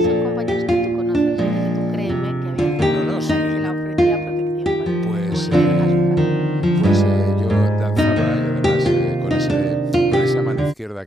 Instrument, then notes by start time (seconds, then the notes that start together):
nylon-string guitar
Already playing: F3 A4
0.04 A#2
0.48 G4
0.69 F4
1.15 D4
1.38 A#2 F3 G#3
2.09 C3
2.58 D3 F4
2.79 D#3 A#3 D#4 G4
3.29 D#4
3.98 F4
4.66 G4
4.86 F3
5.32 D#3
5.51 D3 F3 C4 D4 F4
6.17 D#3
6.63 F3
6.83 G2 G3 G#3 F4
7.50 G#2
7.96 B2 D#4
8.16 C3 D#3 A#3
8.64 G4
8.86 F4
9.31 D#4
9.50 D4
9.94 F4
10.11 C3 G4
10.58 D3